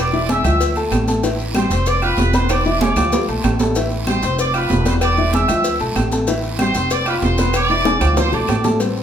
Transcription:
Already playing: E1
0.00 D5 D6
0.13 E3 E4 E5, high conga, maracas
0.29 G#3 G#4 E5 G#5 E6, cowbell, high conga, low timbale, low agogo, short guiro, maracas
0.44 D2 F3 F4 E5, high conga, low conga, low agogo, short guiro, claves, maracas
0.60 cowbell, high conga, long guiro, maracas
0.76 A3 A4 A5, high conga, low agogo, maracas
0.91 A1, cowbell, high conga, low timbale, low agogo, short guiro, claves, maracas
1.08 A3 A4 A5, cowbell, high conga, short guiro, maracas
1.23 E3 E4 E5, cowbell, low agogo, long guiro, maracas
1.39 high conga, maracas
1.55 G3 G4 C5 G5 C6, cowbell, high conga, low timbale, low agogo, short guiro, claves, maracas
1.70 F1 C4 C5 C6, cowbell, low agogo, short guiro, maracas
1.86 D5 D6, cowbell, high conga, long guiro, maracas
2.02 F4 B4 F5 B5 F6, high conga, low agogo, claves, maracas
2.17 E1, cowbell, high conga, low timbale, short guiro, maracas
2.33 B3 B4 C5 B5 C6, cowbell, high conga, low agogo, short guiro, maracas
2.49 D5 D6, cowbell, high conga, high timbale, low agogo, long guiro, claves, maracas
2.65 E3 E4 E5, high conga, maracas
2.81 G#3 G#4 D5 G#5 D6, cowbell, high conga, low timbale, low agogo, short guiro, maracas
2.96 D2 F3 F4 F5, high conga, low conga, low timbale, low agogo, short guiro, claves, maracas
3.12 cowbell, high conga, low conga, low timbale, long guiro, maracas
3.28 B1 A3 A4 A5, high conga, low agogo, maracas
3.44 A1, cowbell, high conga, low timbale, low agogo, short guiro, claves, maracas
3.59 A3 A4 A5, cowbell, high conga, low timbale, short guiro, maracas
3.75 E3 E4 E5, cowbell, high conga, low agogo, long guiro, maracas
3.91 high conga, maracas
4.07 G3 G4 C5 G5 C6, cowbell, high conga, low timbale, low agogo, short guiro, claves, maracas
4.22 F1 C4 C5 C6, cowbell, low agogo, short guiro, maracas
4.39 D5 D6, cowbell, high conga, long guiro, maracas
4.54 F4 B4 F5 B5 F6, high conga, low agogo, claves, maracas
4.70 E1, cowbell, high conga, low timbale, short guiro, maracas
4.85 B3 B4 C5 B5 C6, cowbell, high conga, low agogo, short guiro, maracas
5.01 D5 D6, cowbell, low agogo, long guiro, claves, maracas
5.17 E3 E4 E5, high conga, maracas
5.33 G#3 G#4 E5 G#5 E6, cowbell, high conga, low timbale, low agogo, short guiro, maracas
5.48 D2 F3 F4 E5, high conga, low conga, low agogo, short guiro, claves, maracas
5.64 cowbell, high conga, long guiro, maracas
5.80 B1 A3 A4 A5, high conga, low agogo, maracas
5.96 A1, cowbell, high conga, low timbale, low agogo, short guiro, claves, maracas
6.12 A3 A4 A5, cowbell, high conga, short guiro, maracas
6.27 E3 E4 E5, cowbell, high conga, low agogo, long guiro, maracas
6.43 high conga, maracas
6.59 G3 G4 C5 G5 C6, cowbell, high conga, low timbale, low agogo, short guiro, claves, maracas
6.74 F1 C4 C5 C6, cowbell, low agogo, short guiro, maracas
6.90 D5 D6, cowbell, high conga, long guiro, maracas
7.06 F4 B4 F5 B5 F6, high conga, low agogo, claves, maracas
7.22 E1 C5 C6, cowbell, high conga, low timbale, short guiro, maracas
7.38 B3 B4 B5, cowbell, high conga, low agogo, short guiro, maracas
7.53 D5 D6, cowbell, low agogo, long guiro, claves, maracas
7.70 E3 E4 E5, high conga, maracas
7.85 G#3 G#4 G#5, cowbell, high bongo, high conga, low timbale, low agogo, short guiro, maracas
8.01 D2 F3 F4 F5, high conga, low conga, high timbale, low agogo, short guiro, claves, maracas
8.17 C5 C6, cowbell, low bongo, high conga, high timbale, long guiro, maracas
8.32 B1 A3 A4 D5 A5 D6, low bongo, high conga, low agogo, maracas
8.48 A1, cowbell, low bongo, high conga, low timbale, low agogo, short guiro, claves, maracas
8.64 A3 A4 A5, cowbell, low bongo, high conga, low timbale, short guiro, maracas
8.79 G3 B3 C4, cowbell, high conga, low agogo, long guiro, maracas
8.96 high conga, maracas

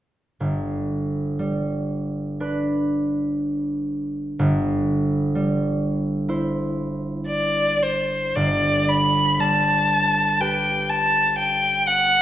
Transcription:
0.40 G1
1.39 G3
2.40 D4 B4
4.39 G1
5.35 G3
6.29 E4 C5
7.28 D5
7.83 C5
8.36 G1 D5
8.89 B5
9.39 G3 A5
10.40 G4 B4 G5
10.90 A5
11.38 G5
11.87 F#5

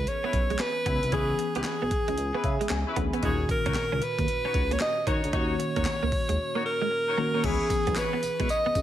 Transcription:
Already playing: E3 B3 C#4 G#4
0.07 C#5, closed hi-hat
0.23 B3 C#4 E4 B4
0.33 B1, muted clean electric guitar stroke, kick, closed hi-hat
0.50 G#3, closed hi-hat
0.59 B4, snare, clap, closed hi-hat
0.86 C#2 B3 C#4 E4 B4, kick, closed hi-hat
1.03 C2, closed hi-hat
1.12 C#2 E3 B3 C#4 E4 G#4 B4, kick, closed hi-hat
1.39 muted clean electric guitar stroke, closed hi-hat
1.55 C#2 B3 C#4 E4 G#4 B4, closed hi-hat
1.64 snare, clap, closed hi-hat
1.82 B1 B3
1.91 muted clean electric guitar stroke, kick, closed hi-hat
2.08 C#2 G#3, closed hi-hat
2.18 C#2, closed hi-hat
2.34 B3 C#4 E4 B4
2.44 C#3 E5, muted clean electric guitar stroke, kick, closed hi-hat
2.61 G#3, closed hi-hat
2.69 C#2 G#5, muted clean electric guitar stroke, snare, clap, closed hi-hat
2.87 C#4 E4 B4
2.96 D2 E3 B3 C#4 G#4 B5, kick, closed hi-hat
3.13 B3 C#4 E4 B4, closed hi-hat
3.22 D#2 A#2 D#3 C#4 D#4 F4 F#4 G#4 C#5, kick, closed hi-hat
3.31 F#4
3.49 A#4, muted clean electric guitar stroke, kick, closed hi-hat
3.66 C#2 C#4 D#4 F#4 C#5, kick, closed hi-hat
3.74 snare, clap, closed hi-hat
3.92 C#2 C#4
4.02 B4, muted clean electric guitar stroke, closed hi-hat
4.19 D#2 A#3, kick, closed hi-hat
4.28 closed hi-hat
4.45 C#4 D#4 F#4 C#5
4.54 C#2, muted clean electric guitar stroke, kick, closed hi-hat
4.71 A#3 C#5, closed hi-hat
4.80 D#5, snare, clap, closed hi-hat
5.07 D#2 C#4 D#4 F#4 C#5, kick, closed hi-hat
5.24 D2, closed hi-hat
5.33 D#2 D#3 A#3 C#4 D#4 F#4 C#5, kick, closed hi-hat
5.59 muted clean electric guitar stroke, closed hi-hat
5.76 D#2 A#3 D#4 F#4 C#5, kick, closed hi-hat
5.85 snare, clap, closed hi-hat
6.03 C#2 A#3
6.12 muted clean electric guitar stroke, kick, open hi-hat
6.29 D#2 G#3, closed hi-hat
6.55 A#3 D#4 F#4 C#5
6.65 A#4, muted clean electric guitar stroke
6.82 G#3
6.91 muted clean electric guitar stroke
7.08 D#4 F#4 C#5
7.17 D#3 A#3 C#4 F#4
7.34 A#3 D#4 F#4 C#5
7.43 C#2 D#3 B3 C#4 E4 G#4 B4 C#5, kick, closed hi-hat, crash
7.49 E3
7.70 muted clean electric guitar stroke, kick, closed hi-hat, tambourine
7.87 B1 B3, kick, closed hi-hat
7.96 E4 B4 C#5, snare, clap, closed hi-hat, tambourine
8.13 B3
8.23 B1, muted clean electric guitar stroke, closed hi-hat, tambourine
8.39 B1 G#3 E4 B4 C#5, kick, closed hi-hat
8.49 D#5, closed hi-hat, tambourine
8.66 C#2 B3
8.75 C#2, muted clean electric guitar stroke, kick, closed hi-hat, tambourine

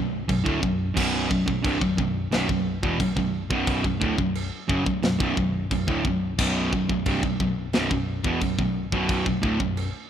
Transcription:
Already playing: B0 B1 F#2
0.29 B0 B1 F#2, kick, china
0.45 D1 D2 A2, kick
0.63 B0 B1 F#2, kick
0.96 B0 B1 F#2 B2, kick, china, crash
1.31 B0 B1 F#2, kick
1.48 B0 B1 F#2, kick
1.65 C1 C2 G2, kick, china
1.81 B0 B1 F#2, kick
1.98 B0 B1 F#2, kick
2.32 B0 B1 F#2, snare, china
2.49 B0 B1 F#2, kick
2.83 E1 E2 B2, kick
3.00 B0 B1 F#2, kick, china
3.17 B0 B1 F#2, kick
3.51 B0 B1 F#2 B2, kick
3.67 kick, china
3.84 B0 B1 F#2, kick
4.02 D1 D2 A2, kick
4.18 B0 B1 F#2, kick
4.35 china
4.69 F#1 F#2 C#3, kick
4.86 B0 B1 F#2, kick
5.03 B0 B1 F#2, snare, china
5.20 B0 B1 F#2, kick
5.37 B0 B1 F#2, kick
5.71 B0 B1 F#2, kick, china
5.88 D1 D2 A2, kick
6.05 B0 B1 F#2, kick
6.38 B0 B1 F#2 B2, kick, crash, china
6.73 B0 B1 F#2, kick
6.89 B0 B1 F#2, kick
7.06 C1 C2 G2, kick, china
7.23 B0 B1 F#2, kick
7.40 B0 B1 F#2, kick
7.73 B0 B1 F#2, snare, china
7.91 B0 B1 F#2, kick
8.24 E1 E2 B2, kick
8.41 B0 B1 F#2, kick, china
8.59 B0 B1 F#2, kick
8.92 B0 B1 F#2 B2, kick
9.09 kick, china
9.26 B0 B1 F#2, kick
9.43 D1 D2 A2, kick
9.60 B0 B1 F#2, kick
9.77 china

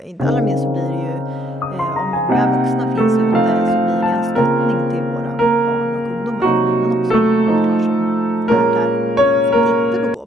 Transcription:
0.20 C#3 C4 D#4
0.25 A#4 F5
1.62 D#6
1.79 C6
1.96 A#5
2.13 G#5
2.29 C3 A#3 C4 D#4 F#5
2.97 A3 A4
3.32 F3 C4 D#4 A4 F5
3.68 F5
4.02 A5
4.35 C#3 A#3 C4 F4 A#4
5.39 A#3 A#4
6.42 C3 F#3 A#3 D#4 F#4
7.10 A3 A4
7.47 F3 A3 D#4
8.48 A#2 G#3 A#3 C#4 A#4
9.17 C#4 C#5
9.52 A#3 A#4

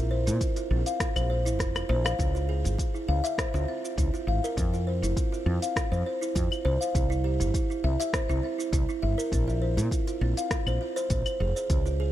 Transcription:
Already playing: A#1
0.11 C5
0.26 A#2 E4, open hi-hat, shaker
0.41 F4, kick, open hi-hat, shaker
0.56 F4, open hi-hat, shaker
0.71 A#1 C4
0.86 F5, open hi-hat, shaker
1.00 F4, kick, cross-stick, open hi-hat, shaker
1.16 A#1 C5, open hi-hat, claves, shaker
1.30 C5
1.45 E4, open hi-hat, shaker
1.59 F1 F4, kick, cross-stick, open hi-hat, shaker
1.75 F4, cross-stick, open hi-hat, claves, shaker
1.89 A#1 C5
2.05 F5, cross-stick, open hi-hat, claves, shaker
2.19 C#2 F4, kick, open hi-hat, shaker
2.35 F4, shaker
2.49 G#4
2.64 G#1 F4, open hi-hat, shaker
2.78 F4, kick, open hi-hat, shaker
2.94 E4, shaker
3.08 C#2 F5
3.24 E5, open hi-hat, shaker
3.38 C5, kick, cross-stick, open hi-hat, shaker
3.54 C#2 F4, shaker
3.68 C4
3.84 F4, shaker
3.97 C#2 E4, kick, open hi-hat, shaker
4.14 F4, shaker
4.27 G#1 F5
4.44 A#4, shaker
4.57 F2 C4, kick, open hi-hat, shaker
4.74 F4, shaker
4.87 C5
5.02 F1 E4, open hi-hat, shaker
5.17 F4, kick, open hi-hat, shaker
5.32 F4, shaker
5.46 F2 C4
5.62 F5, open hi-hat, shaker
5.76 F4, kick, cross-stick, open hi-hat, shaker
5.92 F2 C5, shaker
6.06 C5
6.21 E4, shaker
6.35 F2 F4, kick, open hi-hat, shaker
6.51 F4, claves, shaker
6.65 C2 C5
6.81 F5, shaker
6.95 C2 E4, kick, open hi-hat, shaker
7.10 E4, shaker
7.24 G4
7.40 G1 E4, open hi-hat, shaker
7.54 E4, kick, open hi-hat, shaker
7.70 E4, shaker
7.84 C2 E5
8.00 E5, open hi-hat, shaker
8.13 C5, kick, cross-stick, open hi-hat, shaker
8.29 C2 E4, shaker
8.43 C4
8.58 E4, shaker
8.73 C2 E4, kick, open hi-hat, shaker
8.89 E4, shaker
9.02 G1 E5
9.18 A#4, shaker
9.32 A#1 C4, kick, open hi-hat, shaker
9.48 F4, shaker
9.62 C5
9.77 A#2 E4, open hi-hat, shaker
9.91 F4, kick, open hi-hat, shaker
10.07 F4, open hi-hat, shaker
10.21 A#1 C4
10.37 F5, open hi-hat, shaker
10.51 F4, kick, cross-stick, open hi-hat, shaker
10.66 A#1 C5, claves, shaker
10.81 F4
10.96 C5, shaker
11.10 A#1 C5, kick, open hi-hat, shaker
11.26 C5, open hi-hat, claves, shaker
11.40 F1 G#4
11.56 C5, shaker
11.70 C#2 F4, kick, open hi-hat, shaker
11.86 F4, shaker
12.00 G#4

